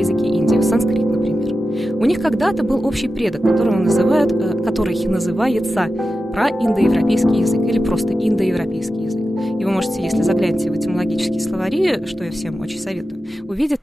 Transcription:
0.00 0.39 A3 medium
0.00 0.40 D4 medium
0.00 3.44 E4 soft
0.00 0.40 F4 medium
0.00 0.41 G4 medium
0.00 0.41 C5 loud
0.47 2.00 A3 medium
0.47 2.01 D4 medium
0.47 2.01 F4 medium
0.47 2.02 G4 medium
0.52 2.02 B4 medium
3.43 3.82 A3 medium
3.43 3.82 E4 medium
3.43 3.83 F4 medium
3.43 3.83 G4 medium
3.43 3.84 C5 medium
3.86 5.39 A3 medium
3.86 5.39 E4 medium
3.86 5.39 F4 medium
3.86 5.40 G4 medium
3.86 3.95 B4 medium
3.96 5.44 C5 medium
5.99 6.38 B4 medium
5.99 6.38 G5 medium
6.40 6.64 C5 medium
6.40 6.63 A5 medium
6.65 7.05 A4 medium
6.65 7.05 F5 medium
6.80 7.19 A3 medium
6.80 7.20 C4 medium
6.80 7.20 E4 medium
6.80 7.21 G4 medium
6.84 7.21 B4 medium
7.23 8.76 A3 medium
7.23 8.77 C4 medium
7.23 8.77 E4 medium
7.23 8.77 G4 medium
7.23 8.78 A4 medium
9.36 9.76 C5 soft
9.36 9.76 A5 medium
9.79 10.02 B4 medium
9.79 10.02 G5 medium
10.03 10.43 G4 soft
10.03 10.43 E5 medium
10.12 13.52 A3 medium
10.16 13.52 D4 medium
10.16 13.52 E4 medium
10.24 13.52 F4 medium
10.24 13.52 C5 medium

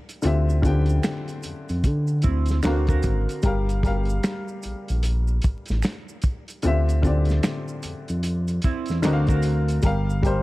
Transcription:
0.09 closed hi-hat medium
0.09 maracas medium
0.22 1.00 D2 loud
0.22 0.59 D3 medium
0.22 0.59 C4 medium
0.22 0.60 F4 medium
0.22 0.60 G4 medium
0.22 closed hi-hat medium
0.22 maracas medium
0.27 0.61 E5 medium
0.50 maracas soft
0.62 2.05 D3 medium
0.62 2.05 C4 medium
0.62 2.06 F4 medium
0.62 2.06 G4 medium
0.62 kick loud
0.62 closed hi-hat medium
0.62 maracas soft
0.67 2.07 G5 loud
0.86 closed hi-hat soft
0.86 maracas soft
1.03 finger snap medium
1.03 snare loud
1.03 closed hi-hat medium
1.03 maracas medium
1.28 closed hi-hat soft
1.28 maracas soft
1.43 1.54 F2 soft
1.43 closed hi-hat medium
1.43 maracas soft
1.69 1.86 F2 medium
1.69 closed hi-hat soft
1.69 maracas soft
1.84 2.27 D3 loud
1.84 kick medium
1.84 closed hi-hat medium
1.84 maracas medium
2.07 maracas soft
2.22 2.61 D2 loud
2.22 2.62 C4 medium
2.22 2.61 E4 medium
2.22 kick medium
2.22 closed hi-hat medium
2.22 maracas soft
2.46 closed hi-hat soft
2.46 maracas soft
2.50 snare soft
2.63 3.01 D2 loud
2.63 3.35 D3 medium
2.63 3.35 C4 medium
2.63 2.88 D4 medium
2.63 2.87 F#4 medium
2.63 3.36 F#4 medium
2.63 finger snap medium
2.63 snare loud
2.63 closed hi-hat medium
2.63 maracas medium
2.65 3.36 A#4 medium
2.65 3.37 F5 medium
2.65 finger snap medium
2.87 3.41 F#4 medium
2.87 3.41 A#4 medium
2.87 kick medium
2.87 closed hi-hat soft
2.87 maracas soft
3.02 3.27 G#1 medium
3.02 kick medium
3.02 closed hi-hat medium
3.02 maracas soft
3.29 closed hi-hat medium
3.29 maracas soft
3.42 4.20 G1 loud
3.42 3.79 G3 medium
3.42 3.79 G4 medium
3.42 3.80 A#4 medium
3.42 kick loud
3.42 closed hi-hat medium
3.42 maracas medium
3.47 3.81 F5 medium
3.69 closed hi-hat soft
3.69 maracas medium
3.83 5.25 G3 medium
3.83 5.26 G4 medium
3.83 5.27 A#4 medium
3.83 kick medium
3.83 closed hi-hat medium
3.83 maracas soft
3.87 5.27 F5 medium
4.05 closed hi-hat soft
4.09 maracas soft
4.23 finger snap medium
4.23 snare loud
4.23 closed hi-hat medium
4.23 maracas medium
4.48 maracas soft
4.63 4.75 A#1 soft
4.63 closed hi-hat medium
4.63 maracas medium
4.88 5.40 A#1 medium
4.88 closed hi-hat soft
4.88 maracas soft
5.03 closed hi-hat medium
5.03 maracas medium
5.28 maracas soft
5.42 5.55 A1 soft
5.42 kick medium
5.42 closed hi-hat medium
5.42 maracas soft
5.66 closed hi-hat soft
5.66 maracas soft
5.70 5.83 A1 medium
5.70 snare soft
5.83 finger snap medium
5.83 snare loud
5.83 closed hi-hat medium
5.83 maracas medium
5.85 finger snap medium
6.09 maracas soft
6.22 kick medium
6.22 closed hi-hat medium
6.22 maracas medium
6.48 closed hi-hat medium
6.48 maracas medium
6.62 7.40 D2 loud
6.62 6.99 D3 medium
6.62 6.99 C4 medium
6.62 7.00 F4 medium
6.62 7.00 G4 medium
6.62 closed hi-hat medium
6.62 maracas medium
6.67 7.01 E5 loud
6.89 closed hi-hat soft
6.89 maracas soft
7.02 8.45 D3 medium
7.02 8.45 C4 medium
7.02 8.46 F4 medium
7.02 8.46 G4 medium
7.02 kick medium
7.02 closed hi-hat medium
7.02 maracas soft
7.07 8.47 D5 medium
7.25 closed hi-hat soft
7.25 maracas soft
7.30 snare soft
7.43 finger snap medium
7.43 snare loud
7.43 closed hi-hat medium
7.43 maracas medium
7.68 maracas soft
7.83 7.94 F2 soft
7.83 closed hi-hat medium
7.83 maracas soft
8.08 8.60 F2 medium
8.08 closed hi-hat soft
8.08 maracas soft
8.23 closed hi-hat medium
8.23 maracas medium
8.48 closed hi-hat soft
8.48 maracas soft
8.62 8.74 E2 medium
8.62 9.02 C4 medium
8.62 9.02 E4 medium
8.62 kick medium
8.62 closed hi-hat medium
8.62 maracas soft
8.86 closed hi-hat soft
8.86 maracas soft
8.90 9.03 E2 medium
8.90 snare soft
9.02 9.80 D2 medium
9.02 9.74 D3 medium
9.02 9.75 C4 medium
9.02 9.28 D4 medium
9.02 9.27 F#4 medium
9.02 9.76 F#4 medium
9.02 finger snap medium
9.02 snare loud
9.02 closed hi-hat medium
9.02 maracas medium
9.05 9.76 A#4 medium
9.05 9.13 D#5 medium
9.05 finger snap loud
9.13 9.80 F5 loud
9.27 9.81 F#4 medium
9.27 9.81 A#4 medium
9.27 kick loud
9.27 closed hi-hat soft
9.27 maracas soft
9.43 closed hi-hat medium
9.43 maracas medium
9.68 closed hi-hat medium
9.68 maracas soft
9.82 10.42 G1 loud
9.82 10.19 G3 medium
9.82 10.19 G4 medium
9.82 10.20 A#4 medium
9.82 kick loud
9.82 closed hi-hat medium
9.82 maracas medium
9.86 10.21 F5 loud
10.10 maracas soft
10.22 10.42 G3 medium
10.22 10.42 G4 medium
10.22 10.42 A#4 medium
10.22 kick medium
10.22 closed hi-hat medium
10.22 maracas medium
10.27 10.42 C5 medium

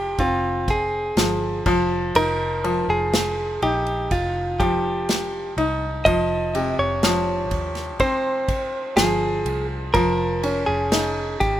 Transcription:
0.00 0.15 F1 medium
0.00 1.17 F3 medium
0.00 0.18 C4 medium
0.00 0.21 G4 medium
0.18 1.13 F1 medium
0.18 1.62 C4 medium
0.18 0.70 F4 medium
0.18 kick medium
0.18 ride medium
0.68 1.63 G#4 medium
0.68 kick loud
0.68 ride medium
1.17 1.62 G1 medium
1.17 1.65 F3 medium
1.17 snare loud
1.17 ride medium
1.66 2.12 F1 loud
1.66 2.63 F3 medium
1.66 kick loud
1.66 crash medium
2.15 2.85 F1 loud
2.15 3.61 D#4 medium
2.15 2.90 A#4 loud
2.15 ride medium
2.64 4.56 F3 medium
2.64 ride medium
2.88 3.58 F1 medium
2.88 3.62 G#4 medium
3.13 snare loud
3.13 ride medium
3.62 4.08 A#1 medium
3.62 5.54 D#4 medium
3.62 4.13 G4 medium
3.62 ride medium
3.87 ride soft
4.11 5.53 F1 loud
4.11 4.62 F4 medium
4.11 kick medium
4.11 ride medium
4.60 6.02 F3 medium
4.60 5.53 G4 medium
4.60 kick loud
4.60 ride medium
5.09 snare loud
5.09 ride medium
5.57 6.02 C2 medium
5.57 6.05 D#4 medium
5.57 ride medium
6.05 6.75 F1 medium
6.05 7.02 F3 medium
6.05 6.79 D#5 loud
6.05 kick loud
6.05 ride medium
6.55 8.45 C3 medium
6.55 ride medium
6.79 7.51 F1 medium
6.79 8.00 C#5 loud
7.03 8.94 F3 medium
7.03 snare loud
7.03 ride medium
7.51 8.00 D#2 medium
7.51 kick medium
7.51 ride medium
7.75 snare soft
7.75 ride soft
8.00 8.93 F1 loud
8.00 9.91 C4 medium
8.00 8.96 C5 medium
8.00 kick medium
8.00 ride medium
8.48 kick loud
8.48 ride medium
8.97 9.42 G1 medium
8.97 9.92 F3 medium
8.97 9.66 G#4 medium
8.97 snare loud
8.97 ride medium
9.45 9.91 C2 medium
9.45 ride medium
9.94 10.64 F1 loud
9.94 11.60 F3 medium
9.94 10.66 A#4 loud
9.94 kick loud
9.94 ride medium
10.43 11.60 C#4 medium
10.43 ride medium
10.66 11.37 F1 medium
10.66 11.40 G#4 medium
10.92 11.60 D#4 medium
10.92 snare loud
10.92 ride medium
11.40 11.60 G#1 medium
11.40 11.60 G4 medium
11.40 kick medium
11.40 ride medium

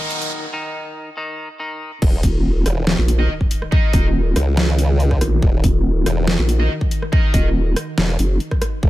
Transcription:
0.00 0.28 D#2 medium
0.00 0.28 A#2 medium
0.00 0.45 D#3 medium
0.00 0.28 F#3 medium
0.00 0.28 D#4 medium
0.00 0.32 D#4 medium
0.00 0.45 D#4 medium
0.00 0.32 A#4 medium
0.00 0.32 F#5 medium
0.00 riser medium
0.11 closed hi-hat medium
0.22 closed hi-hat medium
0.53 1.09 D#3 medium
0.53 1.09 D#4 medium
1.17 1.48 D#3 medium
1.17 1.48 D#4 medium
1.60 1.90 D#3 medium
1.60 1.90 D#4 medium
2.02 2.22 D#1 medium
2.02 8.79 D#3 medium
2.02 8.79 D#4 medium
2.02 8.79 F#4 medium
2.02 8.79 A#4 medium
2.02 kick loud
2.02 crash loud
2.02 sub drop medium
2.23 2.64 D#1 loud
2.23 kick loud
2.23 closed hi-hat medium
2.66 2.96 E1 medium
2.66 cross-stick medium
2.66 closed hi-hat medium
2.87 snare loud
2.98 3.28 A#1 loud
3.08 closed hi-hat medium
3.19 3.30 D#4 medium
3.19 3.30 A#4 medium
3.19 3.30 D#5 loud
3.41 kick medium
3.51 open hi-hat loud
3.62 cross-stick soft
3.72 3.91 D#4 medium
3.72 3.91 A#4 medium
3.72 3.91 D#5 medium
3.72 kick loud
3.93 4.34 D#1 loud
3.93 4.05 D#4 medium
3.93 4.05 A#4 medium
3.93 4.05 D#5 loud
3.93 kick loud
3.93 closed hi-hat medium
4.36 5.20 C#2 loud
4.36 cross-stick medium
4.36 closed hi-hat medium
4.57 snare loud
4.79 closed hi-hat medium
5.00 closed hi-hat soft
5.11 kick medium
5.11 cross-stick soft
5.21 5.41 A#1 medium
5.21 cross-stick medium
5.21 open hi-hat loud
5.42 5.62 D#1 loud
5.42 kick loud
5.64 6.05 D#1 loud
5.64 kick loud
5.64 closed hi-hat medium
6.06 6.37 E1 medium
6.06 cross-stick medium
6.06 closed hi-hat medium
6.28 snare loud
6.39 6.68 A#1 medium
6.49 closed hi-hat medium
6.60 6.71 D#4 medium
6.60 6.71 A#4 medium
6.60 6.71 D#5 loud
6.81 kick medium
6.91 open hi-hat medium
7.02 cross-stick medium
7.12 7.31 D#4 medium
7.12 7.31 A#4 medium
7.12 7.31 D#5 medium
7.12 kick loud
7.34 7.75 D#1 loud
7.34 7.45 D#4 medium
7.34 7.45 A#4 medium
7.34 7.45 D#5 loud
7.34 kick loud
7.34 closed hi-hat medium
7.76 cross-stick medium
7.76 closed hi-hat medium
7.98 8.17 E1 loud
7.98 snare loud
8.19 8.39 F#1 loud
8.19 closed hi-hat medium
8.40 closed hi-hat soft
8.51 kick medium
8.51 cross-stick medium
8.62 cross-stick medium
8.62 open hi-hat medium
8.83 8.89 E1 loud
8.83 8.89 E4 loud
8.83 kick loud

